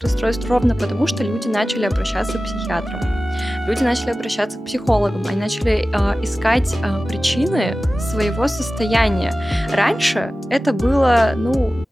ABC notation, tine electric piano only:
X:1
M:4/4
L:1/8
Q:"Swing 16ths" 1/4=81
K:Dmix
V:1 name="Tine electric piano"
[A,B,DF] z [A,_B,=B,DG]3 z3 | [A,^CEF] z [A,CEA]3 z3 | [B,DEFG] z [B,,DEG]3 z3 | [_B,D=F^FG] z [B,D=FG]3 z3 |]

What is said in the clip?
расстройств? Ровно потому, что люди начали обращаться к психиатрам. Люди начали обращаться к психологам, они начали э, искать э, причины своего состояния. Раньше это было, ну,